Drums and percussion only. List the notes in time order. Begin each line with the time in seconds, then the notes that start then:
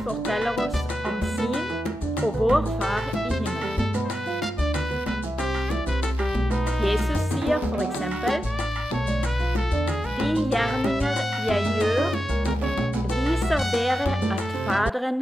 0.09 high conga, maracas
0.25 high bongo, high conga, high timbale, maracas
0.41 high bongo, high conga, high timbale, maracas
0.57 high bongo, high conga, low timbale, maracas
0.74 high bongo, high conga, maracas
0.89 high bongo, high conga, high timbale, maracas
1.05 high bongo, high conga, high timbale, maracas
1.21 high bongo, low bongo, high conga, low timbale, maracas
1.37 high conga, high timbale, maracas
1.53 high bongo, high conga, high timbale, maracas
1.70 high bongo, high conga, maracas
1.85 high bongo, high conga, high timbale, low timbale, maracas
2.01 high bongo, high conga, maracas
2.17 high bongo, high conga, low conga, high timbale, maracas
2.33 high bongo, high conga, low conga, maracas
2.49 high bongo, low bongo, high conga, high timbale, low timbale, maracas
2.66 maracas
2.81 high bongo, high conga, high timbale, long guiro, maracas
2.97 high bongo, high conga, high timbale, maracas
3.13 high bongo, high conga, low timbale, short guiro, maracas
3.29 high bongo, high conga, short guiro, maracas
3.45 high bongo, high conga, high timbale, long guiro, maracas
3.61 high bongo, high conga, high timbale, maracas
3.77 high bongo, low bongo, high conga, low timbale, short guiro, maracas
3.93 high conga, high timbale, short guiro, maracas
4.09 high bongo, high conga, high timbale, long guiro, maracas
4.26 high bongo, high conga, maracas
4.42 high bongo, high conga, high timbale, low timbale, short guiro, maracas
4.58 high bongo, high conga, short guiro, maracas
4.74 high bongo, high conga, low conga, high timbale, long guiro, maracas
4.90 high bongo, high conga, low conga, maracas
5.06 high bongo, low bongo, high conga, high timbale, low timbale, short guiro, maracas
5.23 short guiro, maracas
5.38 high bongo, high conga, high timbale, long guiro, maracas
5.54 high bongo, high conga, high timbale, maracas
5.70 high bongo, high conga, low timbale, short guiro, maracas
5.86 high bongo, high conga, short guiro, maracas
6.03 high bongo, high conga, high timbale, long guiro, maracas
6.19 high bongo, high conga, high timbale, maracas
6.34 high bongo, low bongo, high conga, low timbale, short guiro, maracas
6.51 high conga, high timbale, short guiro, maracas
6.67 high bongo, high timbale, long guiro, maracas
6.83 high bongo, high conga, maracas
6.99 high conga, high timbale, low timbale, short guiro, maracas
7.15 high bongo, high conga, short guiro, maracas
7.30 low bongo, high conga, low conga, high timbale, long guiro, maracas
7.42 high timbale
7.47 low bongo, high conga, maracas
7.52 low timbale
7.62 low bongo, high conga, low timbale, short guiro, maracas
7.74 low timbale
7.78 low bongo, short guiro, maracas
7.85 low timbale
7.95 high bongo, high conga, long guiro, maracas
8.11 high conga, high timbale, maracas
8.27 high bongo, high conga, high timbale, low timbale, short guiro, maracas
8.43 high conga, short guiro, maracas
8.59 high bongo, high conga, high timbale, long guiro, maracas
8.75 high conga, high timbale, maracas
8.91 high bongo, low bongo, high conga, low timbale, short guiro, maracas
9.07 high conga, short guiro, maracas
9.23 high bongo, high conga, high timbale, long guiro, maracas
9.39 high bongo, high conga, maracas
9.55 high bongo, high conga, high timbale, low timbale, short guiro, maracas
9.71 high bongo, short guiro, maracas
9.87 high bongo, high conga, low conga, high timbale, long guiro, maracas
10.04 high conga, maracas
10.19 high bongo, low bongo, high conga, high timbale, low timbale, short guiro, maracas
10.35 high bongo, high conga, short guiro, maracas
10.52 high bongo, high conga, long guiro, maracas
10.68 high conga, high timbale, maracas
10.84 high bongo, high conga, high timbale, low timbale, short guiro, maracas
10.99 high conga, short guiro, maracas
11.16 high bongo, high conga, high timbale, long guiro, maracas
11.32 high conga, high timbale, maracas
11.48 high bongo, low bongo, high conga, low timbale, short guiro, maracas
11.64 high conga, short guiro, maracas
11.80 high bongo, high timbale, long guiro, maracas
11.96 high bongo, high conga, high timbale, maracas
12.12 high bongo, high conga, short guiro, maracas
12.28 high bongo, high conga, short guiro, maracas
12.45 high bongo, high conga, low conga, low timbale, long guiro, maracas
12.61 high conga, low conga, low timbale, maracas
12.77 high bongo, low bongo, high conga, low timbale, short guiro, maracas
12.93 high bongo, high conga, low timbale, short guiro, maracas
13.09 high bongo, high conga, long guiro, maracas
13.26 high conga, high timbale, maracas
13.41 high bongo, high conga, high timbale, low timbale, short guiro, maracas
13.57 high conga, short guiro, maracas
13.73 high bongo, high conga, high timbale, long guiro, maracas
13.90 high conga, high timbale, maracas
14.05 high bongo, low bongo, high conga, low timbale, short guiro, maracas
14.21 high conga, short guiro, maracas
14.37 high bongo, high timbale, long guiro, maracas
14.54 high bongo, high conga, maracas
14.70 high bongo, high conga, high timbale, low timbale, short guiro, maracas
14.86 high bongo, short guiro, maracas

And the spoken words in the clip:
forteller oss om sin og vår Far i himmelen. Jesus sier f.eks.: De gjerninger jeg gjør, viser dere at Faderen